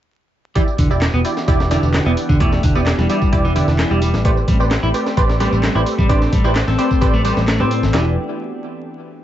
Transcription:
0.55 E3 B3 D4 E4 F#4 G4 D5, kick, closed hi-hat, tambourine
0.68 tambourine
0.78 E1 D3, kick, closed hi-hat, open hi-hat, tambourine
0.90 E4 G4 D5, tambourine
1.02 snare, clap, closed hi-hat, tambourine
1.14 E1 B3, tambourine
1.24 E4 G4 D5, closed hi-hat, open hi-hat, tambourine
1.37 snare, tambourine
1.48 E1 E4 G4 D5, kick, closed hi-hat, tambourine
1.60 snare, tambourine
1.71 D3 E4 G4 D5, snare, closed hi-hat, open hi-hat, tambourine
1.83 E1, tambourine
1.94 snare, clap, closed hi-hat, tambourine
2.06 E1 B3 E4 G4 D5, tambourine
2.17 closed hi-hat, open hi-hat, tambourine
2.29 E1 D3, kick, tambourine
2.40 A3 E4 G4 D5, kick, closed hi-hat, tambourine
2.52 snare, tambourine
2.63 E1 D3, kick, closed hi-hat, open hi-hat, tambourine
2.75 B3 E4 G4 D5, tambourine
2.86 snare, clap, closed hi-hat, tambourine
2.98 E1 G3, snare, tambourine
3.09 G3 E4 G4 D5, closed hi-hat, open hi-hat, tambourine
3.22 kick, tambourine
3.32 E1 E4 G4 D5, kick, closed hi-hat, tambourine
3.45 E3, tambourine
3.55 D3 E4 G4 D5, closed hi-hat, open hi-hat, tambourine
3.67 E1, snare, tambourine
3.79 E3, snare, clap, closed hi-hat, tambourine
3.91 E1 G3 E4 G4 D5, tambourine
4.02 G3, closed hi-hat, open hi-hat, tambourine
4.14 A1, snare, tambourine
4.25 A3 C4 G4 B4 C5 D5, kick, closed hi-hat, tambourine
4.37 tambourine
4.48 A1 G3, kick, closed hi-hat, open hi-hat, tambourine
4.60 G4 B4 C5 D5, tambourine
4.71 snare, clap, closed hi-hat, tambourine
4.83 A1 E4, tambourine
4.94 G4 B4 C5 D5, closed hi-hat, open hi-hat, tambourine
5.06 snare, tambourine
5.17 A1 G4 B4 C5 D5, kick, closed hi-hat, tambourine
5.29 snare, tambourine
5.40 G3 G4 B4 C5 D5, snare, closed hi-hat, open hi-hat, tambourine
5.52 A1, tambourine
5.63 snare, clap, closed hi-hat, tambourine
5.75 A1 E4 G4 B4 C5 D5, tambourine
5.86 closed hi-hat, open hi-hat, tambourine
5.98 A1 G3, kick, tambourine
6.09 D4 G4 A4 B4 C5 D5, kick, closed hi-hat, tambourine
6.22 snare, tambourine
6.33 A1 G3, kick, closed hi-hat, open hi-hat, tambourine
6.44 E4 G4 B4 C5 D5, tambourine
6.56 snare, clap, closed hi-hat, tambourine
6.68 A1 C4, snare, tambourine
6.78 C4 G4 B4 C5 D5, closed hi-hat, open hi-hat, tambourine
6.91 kick, tambourine
7.01 A1 G4 B4 C5 D5, kick, closed hi-hat, tambourine
7.14 A3, tambourine
7.24 G3 G4 B4 C5 D5, closed hi-hat, open hi-hat, tambourine
7.37 A1, snare, tambourine
7.48 A3, snare, clap, closed hi-hat, tambourine
7.60 A2 C4 G4 B4 C5 D5, tambourine
7.71 C4, closed hi-hat, open hi-hat, tambourine
7.83 A1, snare, tambourine
7.94 E1 E3 B3 D4 E4 F#4 G4 D5, snare, clap

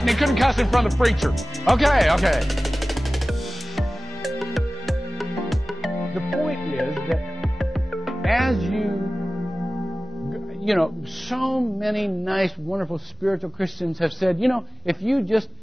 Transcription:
Already playing: D2 F3 A#3 G4
0.10 cross-stick, clap, shaker
0.26 G3 A#3 D4 F4, shaker
0.41 G1, kick, closed hi-hat, shaker
0.58 cross-stick, shaker
0.73 C2 D3 G3 C4 D4 E4, kick, shaker
0.90 shaker
1.05 closed hi-hat, shaker
1.22 D2 G3 C4 D4 E4, kick, shaker
1.37 shaker
1.54 shaker
1.69 G1, kick, closed hi-hat, shaker
1.86 cross-stick, shaker
2.01 kick, snare, shaker
2.09 snare
2.18 snare, shaker
2.25 snare
2.33 snare, closed hi-hat, shaker
2.41 snare
2.50 snare, shaker
2.57 snare
2.65 snare, shaker
2.73 snare
2.82 snare, shaker
2.89 snare
2.96 C2 G3 C4 D4 E4, snare, closed hi-hat, shaker
3.05 snare
3.14 snare, shaker
3.21 snare
3.28 F3 G3 A#3 D4 F4 G4 A#4, kick, crash
3.61 closed hi-hat
3.77 G3 A#3 D4 F4 D5, kick
4.24 C5, closed hi-hat
4.41 cross-stick
4.56 A#4, kick
4.88 C5, kick, closed hi-hat
5.20 cross-stick
5.37 G3 A#3 D4 F4
5.52 kick, closed hi-hat
5.69 cross-stick
5.84 F3 A3 C4 F4 A4 D5
6.33 F3 A3 C4 F4 C5
6.79 C5
6.97 cross-stick
7.12 D5, kick
7.44 kick
7.60 C5, kick
7.75 kick
7.92 A4
8.07 F3 A3 C4 F4, snare
8.24 C5, kick
8.39 F3 G3 A#3 D4 F4 G4 A#4, snare, floor tom, open hi-hat

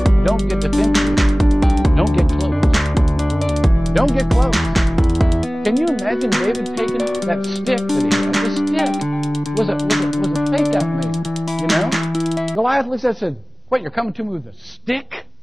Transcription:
0.06 G1 G3, kick, closed hi-hat
0.28 closed hi-hat
0.39 closed hi-hat
0.50 G3, closed hi-hat
0.62 closed hi-hat
0.73 D4, open hi-hat
0.84 closed hi-hat
0.95 G3, snare, clap, closed hi-hat
1.07 closed hi-hat
1.18 G1 G3, kick, snare, clap, closed hi-hat
1.29 closed hi-hat
1.40 G1 D4, kick, closed hi-hat
1.51 closed hi-hat
1.62 B1 G5, kick, closed hi-hat
1.70 closed hi-hat
1.77 closed hi-hat
1.85 D2 D3, kick, closed hi-hat
2.07 closed hi-hat
2.18 D2, kick, closed hi-hat
2.29 D3, closed hi-hat
2.41 closed hi-hat
2.52 F#2 D4
2.63 D2, kick, closed hi-hat
2.74 D3, snare, clap, closed hi-hat
2.86 closed hi-hat
2.97 D2 D3, kick, closed hi-hat
3.08 closed hi-hat
3.19 D4, closed hi-hat
3.30 F#2, closed hi-hat
3.41 D5, closed hi-hat
3.47 D2, closed hi-hat
3.56 closed hi-hat
3.64 E1 E3, kick, closed hi-hat
3.86 closed hi-hat
3.97 closed hi-hat
4.08 E3, closed hi-hat
4.20 closed hi-hat
4.31 E1 E4, kick, open hi-hat
4.42 closed hi-hat
4.53 E2 E3, snare, clap, closed hi-hat
4.65 E1, closed hi-hat
4.76 E1 E3, kick, snare, clap, closed hi-hat
4.87 closed hi-hat
4.98 E2 E4, kick, closed hi-hat
5.04 closed hi-hat
5.10 closed hi-hat
5.15 closed hi-hat
5.21 E2 E5, kick, closed hi-hat
5.32 closed hi-hat
5.43 B3, closed hi-hat
5.65 closed hi-hat
5.77 closed hi-hat
5.88 B3, closed hi-hat
5.99 closed hi-hat
6.10 F#4
6.21 closed hi-hat
6.32 B3, snare, clap, closed hi-hat
6.44 closed hi-hat
6.55 B3, closed hi-hat
6.66 closed hi-hat
6.77 F#4, closed hi-hat
6.88 closed hi-hat
7.00 D5, closed hi-hat
7.07 closed hi-hat
7.15 closed hi-hat
7.22 G3, closed hi-hat
7.44 closed hi-hat
7.56 closed hi-hat
7.67 G3, closed hi-hat
7.78 closed hi-hat
7.89 D4, open hi-hat
8.00 closed hi-hat
8.12 G3, snare, clap, closed hi-hat
8.23 closed hi-hat
8.34 G3, snare, clap, closed hi-hat
8.45 closed hi-hat
8.56 D4, closed hi-hat
8.67 closed hi-hat
8.79 G5, closed hi-hat
8.86 closed hi-hat
8.94 closed hi-hat
9.01 D3, closed hi-hat
9.23 closed hi-hat
9.35 closed hi-hat
9.46 D3, closed hi-hat
9.57 closed hi-hat
9.68 D4
9.79 closed hi-hat
9.91 D3, snare, clap, closed hi-hat
10.02 closed hi-hat
10.13 D3, closed hi-hat
10.24 closed hi-hat
10.36 D4, closed hi-hat
10.46 closed hi-hat
10.58 D5, closed hi-hat
10.65 closed hi-hat
10.73 closed hi-hat
10.80 E3, closed hi-hat
11.02 closed hi-hat
11.14 closed hi-hat
11.25 E3, closed hi-hat
11.36 closed hi-hat
11.48 E4, open hi-hat
11.59 closed hi-hat
11.70 E3, snare, clap, closed hi-hat
11.81 closed hi-hat
11.92 E3, snare, clap, closed hi-hat
12.03 closed hi-hat
12.15 E4, closed hi-hat
12.20 closed hi-hat
12.26 closed hi-hat
12.31 closed hi-hat
12.37 E5, closed hi-hat
12.48 closed hi-hat

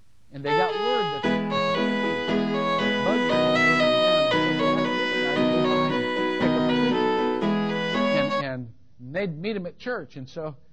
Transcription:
0.47 A4
0.71 G#4
1.23 E3 G#3 B3 E4 G#4 B4
1.51 C#5
1.75 G#3 B3 E4 G#4 B4
2.03 B3 E4 G#4
2.27 E3 G#3 B3 E4 G#4
2.54 C#5
2.79 G#3 B3 E4 G#4 B4
3.07 B3 E4 G#4
3.30 B2 D#3 F#3 B3 D#4 B4 D#5
3.56 E5
3.80 F#3 B3 D#4 B4 D#5
4.31 B2 D#3 F#3 B3 D#4 B4
4.59 C#5
4.77 C#5
4.83 F#3 B3 D#4 B4
5.11 F#3 B3 D#4 B4
5.36 B2 D#3 F#3 B3 D#4 B4 D#5
5.65 C#5
5.88 F#3 B3 D#4 B4
6.16 F#3 B3 D#4 B4
6.40 B2 D#3 F#3 B3 D#4 B4 D#5
6.70 B4
6.91 F#3 B3 D#4 A4 B4
7.17 F#3 B3 D#4 B4
7.41 E3 G#3 B3 E4 G#4
7.70 B4
7.92 G#3 B3 E4 G#4 C#5
8.29 C#5

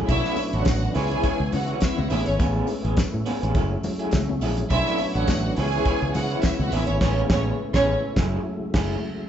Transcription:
Already playing: F#3 A3 C#4
0.08 B1 B3 D4 E4 A4 C#5 E5, kick, closed hi-hat, tambourine, muted conga
0.25 snare
0.36 muted clean electric guitar stroke, open hi-hat, tambourine, muted conga
0.52 A1 D4 F#4 A4 C#5 F#5, closed hi-hat
0.65 A1, muted clean electric guitar stroke, kick, snare, closed hi-hat, tambourine, high conga
0.82 muted clean electric guitar stroke
0.94 C#2 E3 G#3 E4 G#4 B4 C#5 G#5, open hi-hat, tambourine, muted conga
1.11 E4 B4 C#5, closed hi-hat
1.23 E4 B4 C#5, kick, closed hi-hat, tambourine
1.39 C#2, muted clean electric guitar stroke
1.52 C#3 F#4 F#5, muted clean electric guitar stroke, open hi-hat, tambourine, low conga
1.67 E4 B4 C#5, closed hi-hat
1.80 E4 E5, kick, snare, closed hi-hat, tambourine, high conga
1.97 C#2 F#4 F#5, muted clean electric guitar stroke, high conga
2.10 A1 G#3 A3 B3 C#4 E4 G#4 E5, open hi-hat, tambourine
2.26 G#1 C#4 C#5, muted clean electric guitar stroke, closed hi-hat
2.39 A1 B3 C#4 G#4, kick, closed hi-hat, tambourine, muted conga
2.67 muted clean electric guitar stroke, open hi-hat, tambourine, muted conga
2.83 A1 B3 C#4 G#4, closed hi-hat
2.97 muted clean electric guitar stroke, kick, snare, closed hi-hat, tambourine, high conga
3.13 A2, muted clean electric guitar stroke
3.26 B3 C#4 G#4, open hi-hat, muted conga
3.42 A1 B3 C#4 G#4, closed hi-hat
3.54 F#1 F#3 A3 E4 G#4, kick, closed hi-hat, tambourine
3.71 muted clean electric guitar stroke
3.83 muted clean electric guitar stroke, open hi-hat, tambourine, low conga
3.99 A3 E4 G#4, closed hi-hat
4.11 C#2, kick, snare, closed hi-hat, tambourine, high conga
4.29 muted clean electric guitar stroke, high conga
4.41 A#1 A3 E4 G#4, open hi-hat, tambourine
4.57 muted clean electric guitar stroke, closed hi-hat
4.70 B1 B3 C#4 D4 E4 G#4 C5 E5, kick, closed hi-hat, tambourine, muted conga
4.82 D4 A4 C#5
4.86 snare
4.97 muted clean electric guitar stroke, open hi-hat, tambourine, muted conga
5.14 A1 D4 F#4 A4 C#5 F#5, closed hi-hat
5.27 A1, muted clean electric guitar stroke, kick, snare, closed hi-hat, tambourine, high conga
5.45 muted clean electric guitar stroke
5.57 C#2 E3 G#3 E4 G#4 B4 C#5 G#5, open hi-hat, muted conga
5.73 E4 B4 C#5, closed hi-hat
5.85 E4 B4 C#5, kick, closed hi-hat, tambourine
6.02 C#2, muted clean electric guitar stroke
6.14 C#3 F#4 F#5, muted clean electric guitar stroke, open hi-hat, tambourine, low conga
6.30 E4 B4 C#5, closed hi-hat
6.42 E4 E5, kick, snare, closed hi-hat, tambourine, high conga
6.58 C#2 F#4 F#5, muted clean electric guitar stroke, high conga
6.71 A1 C#3 A3 B3 C#4 E4 G#4 E5, open hi-hat, tambourine
6.86 G#1 C#4 C#5, muted clean electric guitar stroke, closed hi-hat
7.00 A1 B3 C#4 G#4 C#5, kick, snare, crash
7.29 A1 B3 C#4 G#4 C#5, kick, snare
7.74 A1 B3 C#4 G#4 C#5, kick, snare
8.16 F#1 F#3 A3 E4 G#4, kick, snare
8.74 F#1 A3 E4 G#4, kick, snare, crash

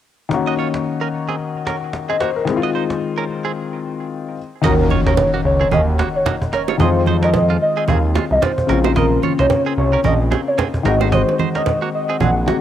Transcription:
0.29 D#3 A#3 C#4, cajon slap
0.34 F#4
0.47 F#4 D#5, cajon slap
0.58 F4 C#5, cajon slap
0.74 cajon slap
0.85 cajon slap
1.01 C#4 A#4, cajon slap
1.13 cajon slap
1.28 C4 G#4, cajon slap
1.39 cajon slap
1.55 cajon slap
1.67 C#4 A#4, cajon slap
1.82 cajon slap
1.93 cajon slap
2.09 C4 G#4 D#5, cajon slap
2.20 A#3 F#4 C5, cajon slap
2.36 A#4, cajon slap
2.45 D#3 G#3 C4, cajon slap
2.50 E4
2.56 F4
2.63 F#4 D#5, cajon slap
2.74 D#4 C5, cajon slap
2.90 cajon slap
3.01 cajon slap
3.17 C#4 A#4, cajon slap
3.29 cajon slap
3.44 C4 G#4, cajon slap
4.61 D#2 D#3 A#3 C#4 F#4 A#4 D#5, cajon bass, cajon slap, impact, low conga
4.66 F#4
4.90 F4 C#5, low conga
5.06 D#2 C#4 A#4 C#5, cajon slap
5.17 cajon bass, high bongo
5.34 A#3 F#4
5.45 C#2 C#5
5.61 C4 G#4
5.71 D#2 C#4 G#4 D#5, cajon bass, low conga
5.99 A#3 F#4, cajon slap, low bongo
6.16 C#5
6.26 A#3 F#4, cajon bass, cajon slap, high bongo
6.42 cajon bass
6.53 C#4 A#4 C#5, cajon slap
6.68 F4 C#5, high bongo, low bongo
6.78 F2 D#3 G#3 C4 G#4 C5 D#5, cajon bass, cajon slap, low conga
6.82 F4
7.06 D#4 C5, low conga
7.23 C#4 A#4 D#5, cajon slap
7.34 cajon bass, high bongo
7.50 G#3 F4
7.62 D#5
7.77 C4 G#4
7.88 D#2 C4 G#4 F5, cajon bass, low conga
8.15 G#3 F4, cajon slap, low bongo
8.31 C2 D#5
8.42 G#3 F4 C5, cajon bass, cajon slap, high bongo
8.58 cajon bass
8.67 A#1 C#3 A#3 C4 C#4 A#4, cajon slap
8.72 F4
8.84 D#4 C5, high bongo, low bongo
8.96 A#4 D#5, cajon bass, cajon slap, low conga
9.23 F4 C#5, low conga
9.39 C2 D#4 C5 C#5, cajon slap
9.50 cajon bass, high bongo
9.66 C4 G#4
9.77 C2 C#5
9.93 C#4 A#4
10.04 A#1 C#4 A#4 D#5, cajon bass, low conga
10.31 C4 G#4, cajon slap, low bongo
10.48 C#5
10.58 C4 G#4, cajon bass, cajon slap, high bongo
10.74 cajon bass
10.83 G#1 D#3 G#3 C4 D#4 A#4 D#5, cajon slap
10.88 F#4
11.01 D#4 C5, high bongo, low bongo
11.12 F#4 C5 D#5, cajon bass, cajon slap, low conga
11.29 high bongo
11.39 D#4 C5, low conga
11.55 C#4 A#4 D#5, cajon slap
11.66 cajon bass, high bongo
11.82 A#3 F#4
11.94 D#5
12.09 C4 G#4
12.20 A#1 C4 G#4 F#5, cajon bass, low conga
12.46 D#3 G#3 A#3 C4 F#4, cajon slap, low bongo

